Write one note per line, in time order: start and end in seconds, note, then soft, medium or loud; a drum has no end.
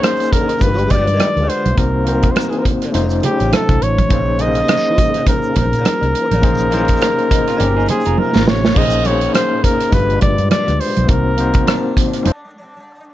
0.00 0.63 A#3 medium
0.00 0.64 C#4 medium
0.00 0.63 D#4 medium
0.00 0.64 G#4 medium
0.00 0.63 C5 medium
0.00 0.34 C5 medium
0.00 closed hi-hat medium
0.00 high conga soft
0.04 cross-stick medium
0.20 closed hi-hat soft
0.32 0.63 A#4 medium
0.32 kick medium
0.32 closed hi-hat medium
0.49 closed hi-hat soft
0.59 0.87 G1 medium
0.59 1.70 G#3 medium
0.59 1.71 D4 medium
0.59 1.71 F4 medium
0.59 1.72 G4 medium
0.59 0.70 A#4 medium
0.59 0.92 B4 medium
0.59 kick medium
0.59 closed hi-hat medium
0.59 muted conga soft
0.70 1.75 B4 medium
0.79 closed hi-hat soft
0.90 1.06 G1 medium
0.90 1.50 D5 loud
0.90 kick medium
0.90 closed hi-hat medium
0.90 muted conga soft
0.90 low conga medium
1.07 1.18 G2 medium
1.07 closed hi-hat soft
1.20 muted fingered electric bass stroke soft
1.20 cross-stick medium
1.20 closed hi-hat medium
1.20 high conga medium
1.36 1.47 D2 medium
1.36 closed hi-hat soft
1.36 high conga soft
1.49 1.79 C5 medium
1.49 closed hi-hat medium
1.66 1.76 B1 medium
1.66 closed hi-hat soft
1.66 high conga medium
1.75 2.29 C2 medium
1.75 2.03 A#3 medium
1.75 2.04 C4 medium
1.75 2.05 D#4 medium
1.75 2.05 F#4 medium
1.75 2.33 A#4 medium
1.75 2.06 C5 medium
1.75 kick loud
1.75 closed hi-hat medium
2.04 2.93 A#3 medium
2.04 2.94 C4 medium
2.04 2.92 D#4 medium
2.04 2.95 F#4 medium
2.04 2.94 C5 medium
2.04 closed hi-hat medium
2.04 muted conga soft
2.23 kick medium
2.23 closed hi-hat medium
2.31 2.40 C5 medium
2.36 2.51 A#4 medium
2.36 cross-stick loud
2.36 closed hi-hat medium
2.36 high conga soft
2.49 2.60 G#4 medium
2.49 closed hi-hat soft
2.59 2.66 A#4 medium
2.65 kick medium
2.65 closed hi-hat medium
2.82 cross-stick soft
2.82 closed hi-hat soft
2.92 3.20 F1 medium
2.92 4.03 A3 medium
2.92 4.03 C#4 medium
2.92 4.04 D#4 medium
2.92 4.04 F4 medium
2.92 4.04 C5 medium
2.92 closed hi-hat medium
2.92 muted conga soft
3.11 closed hi-hat soft
3.23 3.55 G4 medium
3.23 closed hi-hat medium
3.23 muted conga soft
3.23 low conga medium
3.40 3.51 A1 medium
3.40 closed hi-hat soft
3.53 3.84 A4 medium
3.53 cross-stick medium
3.53 closed hi-hat medium
3.53 high conga medium
3.69 3.80 C2 medium
3.69 kick medium
3.69 cross-stick soft
3.69 closed hi-hat soft
3.69 high conga soft
3.82 4.07 A1 medium
3.82 4.43 C#5 medium
3.82 closed hi-hat medium
3.98 kick medium
3.98 closed hi-hat soft
3.98 high conga medium
4.09 4.61 A#1 medium
4.09 4.37 A#3 medium
4.09 4.37 C#4 medium
4.09 4.38 D#4 medium
4.09 4.38 G#4 medium
4.09 4.39 C5 medium
4.09 kick medium
4.09 closed hi-hat medium
4.38 5.49 A#3 medium
4.38 5.49 C#4 medium
4.38 5.49 D#4 medium
4.38 5.50 G#4 medium
4.38 5.50 C5 medium
4.38 5.28 D#5 loud
4.38 closed hi-hat medium
4.38 muted conga soft
4.55 closed hi-hat soft
4.68 cross-stick loud
4.68 closed hi-hat medium
4.68 high conga soft
4.98 kick medium
4.98 closed hi-hat medium
5.14 closed hi-hat soft
5.27 7.86 A#4 medium
5.27 kick medium
5.27 closed hi-hat medium
5.27 muted conga soft
5.56 5.71 A#1 medium
5.56 kick medium
5.56 closed hi-hat medium
5.56 muted conga soft
5.56 low conga medium
5.73 5.84 A#2 medium
5.73 closed hi-hat soft
5.85 muted fingered electric bass stroke soft
5.85 cross-stick medium
5.85 closed hi-hat medium
5.85 high conga medium
6.02 6.13 C2 medium
6.02 closed hi-hat soft
6.02 high conga soft
6.15 closed hi-hat medium
6.31 6.43 A1 medium
6.31 closed hi-hat medium
6.31 high conga medium
6.41 6.94 A#1 medium
6.41 6.69 A#3 medium
6.41 6.70 C#4 medium
6.41 6.71 D#4 medium
6.41 6.71 G#4 medium
6.41 6.71 C5 medium
6.41 kick loud
6.41 closed hi-hat medium
6.41 muted conga soft
6.60 closed hi-hat soft
6.70 7.81 A#3 medium
6.70 7.82 C#4 medium
6.70 7.82 D#4 medium
6.70 7.82 G#4 medium
6.70 7.83 C5 medium
6.70 closed hi-hat medium
6.70 muted conga soft
6.88 kick medium
6.88 closed hi-hat medium
7.02 cross-stick loud
7.02 closed hi-hat medium
7.02 high conga medium
7.19 closed hi-hat soft
7.31 7.47 A#3 soft
7.31 7.47 D#4 medium
7.31 kick medium
7.31 closed hi-hat medium
7.48 7.60 C4 medium
7.48 7.59 F4 medium
7.48 cross-stick soft
7.48 closed hi-hat soft
7.60 7.86 G1 medium
7.60 7.76 C#4 medium
7.60 7.76 G4 medium
7.60 closed hi-hat medium
7.60 muted conga soft
7.77 7.89 D#4 medium
7.77 7.88 G#4 medium
7.88 8.06 G4 soft
7.88 8.21 G#4 medium
7.88 8.06 C5 soft
7.88 closed hi-hat medium
7.88 muted conga soft
7.88 low conga medium
8.06 8.17 F1 medium
8.06 8.73 F4 soft
8.06 8.73 A#4 medium
8.06 closed hi-hat soft
8.18 8.49 A#4 medium
8.18 high conga medium
8.35 8.46 G#1 medium
8.35 snare medium
8.35 high conga soft
8.47 8.73 A1 medium
8.47 8.79 C#5 medium
8.47 snare medium
8.64 snare medium
8.64 high conga medium
8.75 9.27 A#1 medium
8.75 9.02 A#3 medium
8.75 9.03 C#4 medium
8.75 9.04 D#4 medium
8.75 9.04 G#4 medium
8.75 9.05 C5 medium
8.75 9.08 D#5 medium
8.75 kick loud
8.75 crash medium
9.03 9.92 A#3 medium
9.03 9.92 C#4 medium
9.03 9.93 D#4 medium
9.03 9.93 G#4 medium
9.03 9.94 C5 medium
9.03 9.35 C#5 medium
9.03 closed hi-hat medium
9.03 muted conga soft
9.21 closed hi-hat medium
9.34 9.66 C5 medium
9.34 cross-stick loud
9.34 closed hi-hat medium
9.34 high conga medium
9.64 9.95 A#4 medium
9.64 kick medium
9.64 closed hi-hat medium
9.80 cross-stick soft
9.80 closed hi-hat medium
9.91 10.18 G1 medium
9.91 11.01 G#3 medium
9.91 11.02 D4 medium
9.91 11.02 F4 medium
9.91 11.03 G4 medium
9.91 10.22 B4 medium
9.91 11.03 B4 medium
9.91 kick medium
9.91 closed hi-hat medium
9.91 muted conga soft
10.10 closed hi-hat soft
10.21 10.37 G1 medium
10.21 10.49 D5 medium
10.21 kick medium
10.21 closed hi-hat medium
10.21 muted conga soft
10.21 low conga medium
10.38 10.49 G2 loud
10.38 closed hi-hat soft
10.51 10.82 D5 loud
10.51 cross-stick medium
10.51 closed hi-hat medium
10.51 high conga medium
10.68 10.79 D2 medium
10.68 cross-stick soft
10.68 closed hi-hat soft
10.68 high conga soft
10.80 11.11 C5 medium
10.80 open hi-hat medium
10.97 11.08 B1 medium
10.97 closed hi-hat soft
10.97 high conga medium
11.07 11.60 C2 medium
11.07 11.35 A#3 medium
11.07 11.36 C4 medium
11.07 11.37 D#4 medium
11.07 11.37 F#4 medium
11.07 11.96 A#4 medium
11.07 11.37 C5 medium
11.07 kick loud
11.07 closed hi-hat medium
11.37 12.25 A#3 medium
11.37 12.25 C4 medium
11.37 12.24 D#4 medium
11.37 12.26 F#4 medium
11.37 12.26 C5 medium
11.37 closed hi-hat medium
11.37 muted conga soft
11.54 kick medium
11.54 closed hi-hat medium
11.67 cross-stick loud
11.67 closed hi-hat medium
11.67 high conga medium
11.97 kick medium
11.97 closed hi-hat medium
12.13 cross-stick soft
12.13 closed hi-hat medium
12.24 12.32 F1 medium
12.24 12.32 G3 medium
12.24 12.32 C#4 medium
12.24 12.32 D#4 medium
12.24 12.32 F4 medium
12.24 12.32 C5 medium
12.24 closed hi-hat medium
12.24 muted conga soft